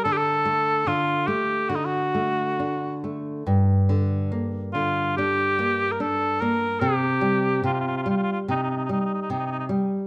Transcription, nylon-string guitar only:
\new Staff \with { instrumentName = "Nylon-string guitar" } { \clef bass \time 4/4 \key g \minor \tempo 4 = 72 d8 a8 d8 a8 d8 a8 d'8 a8 | g,8 d8 bes8 d8 d'8 bes8 d'8 bes8 | c8 g8 c8 g8 c8 g8 c8 g8 | }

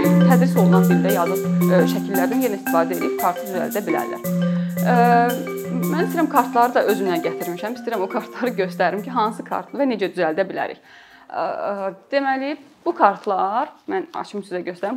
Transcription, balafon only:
\new Staff \with { instrumentName = "Balafon" } { \time 12/8 \key c \mixolydian \tempo 4. = 114 << { d'16 r16 c''4. bes'4 c''8 g'4 f'4. | r8 g''4. r4 f''8 c''4. r4 | r8 c''4. bes'4 c''8 g'4 f'4. | r8 g''4. f''4 f''8 c''4 bes'4. |
r8 c''4. bes'4 c''8 g'4 f'4. | r8. g''16 f''16 g''16 f''16 e''16 d''16 c''16 bes'16 c''16 d''16 c''16 bes'16 a'16 g'16 a'16 g'16 f'16 a'16 g'16 f'16 e'16 | } \\ { f4 r8 f4 c'4 r8 f4 c'4 | c'4 r8 c'4 g'8 r4 bes4 f'4 | f4 r8 f4 c'4 r8 f4 c'4 | c'4 r8 c'4 g'8 r4 bes4 f'4 |
f4 r8 f4 c'4 r8 f4 c'4 | c'4 r8 c'4 g'8 r4 bes4 f'4 | } >> }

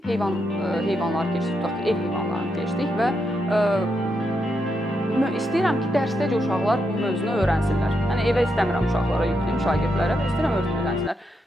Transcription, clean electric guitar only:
\new Staff \with { instrumentName = "Clean electric guitar" } { \time 4/4 \key g \dorian \tempo 4 = 65 g,16 f16 d'16 bes16 d'16 f16 bes16 d'16 g,16 f16 d'16 bes16 d'16 f16 bes16 d'16 | a,16 g16 e'16 c'16 e'16 g16 c'16 e'16 a,16 g16 e'16 c'16 e'16 g16 c'16 e'16 | g,16 f16 bes16 f16 bes16 f16 f'16 bes16 g,16 f16 bes16 f16 bes16 f16 f'16 bes16 | }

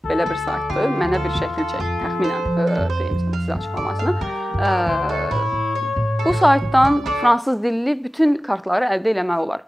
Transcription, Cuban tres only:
\new Staff \with { instrumentName = "Cuban tres" } { \time 4/4 \key d \minor \tempo 4 = 137 r8 a'8 d''8 f'4 a'4 a'8 | f'4 c''4 a'8 c''4 f''8~ | f''8 d''8 f''8 bes'4 d''4 a'8 | e'4 cis''4 a'8 cis''4 d''8 |
<d' a' d''>8 r2. r8 | }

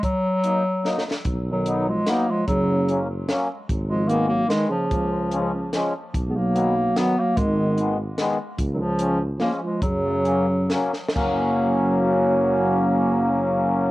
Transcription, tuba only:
\new Staff \with { instrumentName = "Tuba" } { \clef bass \time 3/4 \key fis \major \tempo 4 = 147 r2. | b,,2. | fis,,2. | gis,,2. |
cis,2. | b,,2. | gis,,2. | cis,2. |
fis,2. | fis,,2.~ | fis,,2. | }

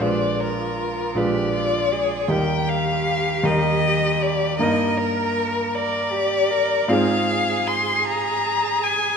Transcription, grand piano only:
\new Staff \with { instrumentName = "Grand piano" } { \time 6/8 \key ees \major \tempo 4. = 52 <bes,, aes f' ces''>4. <bes,, aes f' ces''>4. | <ees, g ees' bes'>4. <ees, g ees' bes'>4. | <g, bes ees' bes'>2. | <aes, c' f' aes'>2. | }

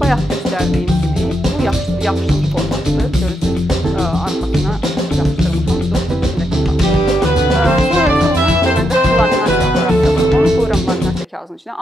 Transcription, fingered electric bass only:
\new Staff \with { instrumentName = "Fingered electric bass" } { \clef bass \time 4/4 \key f \lydian \tempo 4 = 107 g,,8 r8 f,,16 r16 d,8 f,,4~ f,,16 f,,16 f,8 | g,,4 g,,16 r16 c,16 r16 f,,8 f,16 f,,8 f,,16 r16 a,,16 | g,,8 r8 f,,16 r16 d,8 f,,4~ f,,16 f,,16 d,8 | g,,8. d,8. f,,16 r16 f,,8. f,8. f,,16 r16 |
g,,16 r8 g,,8 r16 d,8 f,,8. f,,16 r8 e,,16 r16 | }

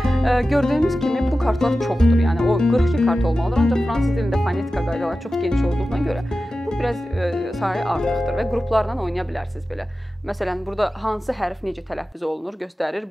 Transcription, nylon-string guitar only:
\new Staff \with { instrumentName = "Nylon-string guitar" } { \time 5/4 \key f \minor \tempo 4 = 151 c'4 g'8 c'8 f'8 c'4 f'8 c'8 aes'8 | bes4 f'8 bes8 f'8 bes4 f'8 bes8 g'8 | des'4 aes'8 des'8 aes'8 des'4 f'8 des'8 aes'8 | des'4 aes'8 des'8 aes'8 des'4 f'8 des'8 aes'8 |
<f' aes' c'' f''>1~ <f' aes' c'' f''>4~ | <f' aes' c'' f''>1~ <f' aes' c'' f''>4 | }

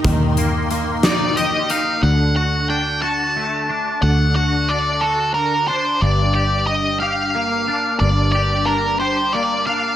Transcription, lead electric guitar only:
\new Staff \with { instrumentName = "Lead electric guitar" } { \time 6/8 \key d \phrygian \tempo 4. = 60 r4. d''8 ees''8 f''8 | fis''8 fis''8 g''8 a''4. | fis''8 fis''8 d''8 a'8 bes'8 c''8 | d''8 d''8 ees''8 f''4. |
d''8 d''8 bes'8 c''8 d''8 f''8 | }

